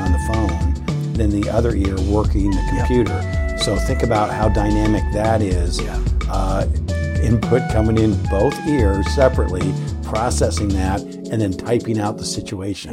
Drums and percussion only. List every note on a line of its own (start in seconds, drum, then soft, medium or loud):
0.06 kick loud
0.06 low conga medium
0.06 shaker medium
0.21 high conga medium
0.21 shaker medium
0.34 cross-stick loud
0.34 open hi-hat medium
0.34 shaker medium
0.48 cross-stick loud
0.48 high conga medium
0.48 shaker medium
0.61 kick loud
0.61 shaker medium
0.75 high conga medium
0.75 shaker medium
0.88 cross-stick loud
0.88 open hi-hat medium
0.88 low conga medium
0.88 shaker medium
1.03 shaker medium
1.15 kick loud
1.15 low conga medium
1.15 shaker medium
1.30 high conga soft
1.30 shaker medium
1.42 cross-stick loud
1.42 open hi-hat medium
1.42 high conga medium
1.42 shaker loud
1.58 shaker medium
1.70 kick loud
1.70 low conga medium
1.70 shaker medium
1.85 cross-stick loud
1.85 high conga medium
1.85 shaker medium
1.97 open hi-hat medium
1.97 shaker loud
2.12 high conga medium
2.12 shaker medium
2.24 kick loud
2.24 low conga medium
2.24 shaker medium
2.39 high conga medium
2.39 shaker medium
2.52 open hi-hat medium
2.52 shaker medium
2.66 high conga medium
2.66 shaker medium
2.79 kick loud
2.79 shaker medium
2.93 high conga medium
2.93 shaker medium
3.06 cross-stick loud
3.06 open hi-hat medium
3.06 low conga medium
3.06 shaker medium
3.21 shaker medium
3.33 kick loud
3.33 low conga medium
3.33 shaker medium
3.48 shaker medium
3.61 cross-stick loud
3.61 open hi-hat medium
3.61 high conga medium
3.61 shaker loud
3.76 shaker medium
3.88 kick loud
3.88 low conga medium
3.88 shaker medium
4.03 high conga medium
4.03 shaker medium
4.15 cross-stick loud
4.15 open hi-hat medium
4.15 shaker loud
4.30 high conga medium
4.30 shaker medium
4.43 kick loud
4.43 low conga medium
4.43 shaker medium
4.57 high conga medium
4.57 shaker medium
4.70 open hi-hat medium
4.70 shaker medium
4.84 cross-stick medium
4.84 high conga medium
4.84 shaker medium
4.97 kick loud
4.97 shaker medium
5.12 high conga medium
5.12 shaker medium
5.25 cross-stick loud
5.25 open hi-hat medium
5.25 low conga medium
5.25 shaker loud
5.39 shaker medium
5.51 kick loud
5.51 low conga medium
5.51 shaker medium
5.66 shaker medium
5.79 cross-stick loud
5.79 open hi-hat medium
5.79 high conga medium
5.79 shaker loud
5.94 shaker medium
6.06 kick medium
6.06 low conga medium
6.06 shaker medium
6.21 cross-stick loud
6.21 high conga medium
6.21 shaker medium
6.33 open hi-hat medium
6.33 shaker loud
6.49 high conga medium
6.49 shaker soft
6.61 kick loud
6.61 low conga medium
6.61 shaker medium
6.75 high conga medium
6.75 shaker medium
6.88 open hi-hat medium
6.88 shaker loud
7.02 high conga medium
7.02 shaker medium
7.15 kick loud
7.15 shaker medium
7.30 high conga medium
7.30 shaker medium
7.43 cross-stick medium
7.43 open hi-hat medium
7.43 low conga medium
7.43 shaker loud
7.58 shaker medium
7.69 kick loud
7.69 low conga medium
7.69 shaker medium
7.85 shaker medium
7.97 cross-stick loud
7.97 open hi-hat medium
7.97 high conga medium
7.97 shaker loud
8.12 shaker medium
8.24 kick medium
8.24 low conga medium
8.24 shaker medium
8.39 high conga medium
8.39 shaker medium
8.52 cross-stick medium
8.52 open hi-hat medium
8.52 shaker loud
8.67 high conga medium
8.67 shaker medium
8.79 kick loud
8.79 low conga medium
8.79 shaker medium
8.93 high conga medium
8.93 shaker medium
9.06 cross-stick loud
9.06 open hi-hat medium
9.06 shaker medium
9.21 cross-stick medium
9.21 high conga medium
9.21 shaker medium
9.34 kick loud
9.34 shaker medium
9.48 high conga medium
9.48 shaker medium
9.61 cross-stick loud
9.61 open hi-hat medium
9.61 low conga medium
9.61 shaker medium
9.76 shaker medium
9.87 low conga medium
9.87 shaker medium
10.03 shaker medium
10.15 cross-stick loud
10.15 open hi-hat medium
10.15 high conga medium
10.15 shaker loud
10.30 shaker medium
10.42 low conga medium
10.42 shaker medium
10.57 cross-stick loud
10.57 high conga medium
10.57 shaker medium
10.70 open hi-hat medium
10.70 shaker loud
10.85 high conga medium
10.85 shaker medium
10.97 shaker medium
11.11 shaker medium
11.25 shaker medium
11.39 shaker medium
11.52 shaker medium
11.66 shaker medium
11.80 shaker medium
11.94 shaker medium
12.05 shaker medium
12.21 shaker soft
12.34 shaker medium